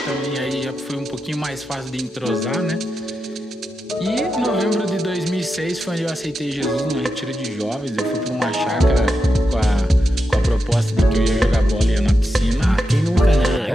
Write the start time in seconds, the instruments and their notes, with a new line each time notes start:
0.05 tine electric piano B3 D4 F#4 A4, shaker
0.10 tine electric piano C#5
0.24 shaker
0.35 shaker
0.51 shaker
0.62 shaker
0.78 shaker
0.90 shaker
1.05 shaker
1.17 shaker
1.33 shaker
1.44 shaker
1.60 shaker
1.71 shaker
1.87 shaker
1.99 shaker
2.15 shaker
2.24 tine electric piano A3 E4 F#4 G#4, shaker
2.29 tine electric piano C#5
2.42 shaker
2.53 shaker
2.69 shaker
2.81 shaker
2.97 shaker
3.08 shaker
3.24 shaker
3.36 shaker
3.51 shaker
3.63 shaker
3.78 shaker
3.90 tine electric piano A4 D#5, shaker
4.05 tine electric piano B4 E5, shaker
4.17 tine electric piano C#5 F#5, shaker
4.33 tine electric piano E5 A5, shaker
4.42 tine electric piano A#3 F4 G4 A4, shaker
4.47 tine electric piano D5
4.60 shaker
4.72 shaker
4.88 shaker
4.99 shaker
5.15 shaker
5.26 shaker
5.42 shaker
5.54 shaker
5.69 shaker
5.81 shaker
5.97 shaker
6.08 shaker
6.23 shaker
6.35 shaker
6.51 shaker
6.60 tine electric piano B3 D#4 E4 G#4, shaker
6.65 tine electric piano C#5
6.78 shaker
6.90 shaker
7.05 cross-stick, shaker
7.17 shaker
7.33 shaker
7.44 shaker
7.60 shaker
7.72 shaker
7.87 shaker
7.98 tine electric piano B3 D#4 E4 G#4 D#5, cross-stick, shaker
8.15 shaker
8.26 shaker
8.42 tine electric piano E5 A#5, cross-stick, shaker
8.53 tine electric piano D#5 G#5, shaker
8.69 tine electric piano B4 E5, shaker
8.78 log drum bass B1, tine electric piano B3 D4 F#4 A4, kick, shaker
8.83 tine electric piano C#5
8.96 shaker
9.08 cross-stick, open hi-hat, shaker
9.24 log drum bass B1, shaker
9.35 kick, shaker
9.51 shaker
9.62 log drum bass A1, open hi-hat, shaker
9.78 shaker
9.90 log drum bass B1, kick, shaker
10.06 shaker
10.17 open hi-hat, shaker
10.33 log drum bass A1, cross-stick, shaker
10.44 kick, shaker
10.60 shaker
10.72 mid tom, open hi-hat, shaker
10.88 shaker
10.97 log drum bass F#1, tine electric piano A3 E4 F#4 G#4, kick, shaker
11.02 tine electric piano C#5
11.15 shaker
11.26 open hi-hat, shaker
11.42 log drum bass F#1, cross-stick, shaker
11.53 kick, shaker
11.69 shaker
11.80 log drum bass A1, open hi-hat, shaker
11.97 shaker
12.08 kick, shaker
12.24 shaker
12.35 log drum bass F#1, cross-stick, open hi-hat, shaker
12.51 shaker
12.62 kick, shaker
12.78 cross-stick, shaker
12.90 mid tom, open hi-hat, shaker
13.06 shaker
13.15 log drum bass G1, tine electric piano A#3 F4 G4 A4, kick, shaker
13.20 tine electric piano D5
13.33 shaker
13.45 cross-stick, open hi-hat, shaker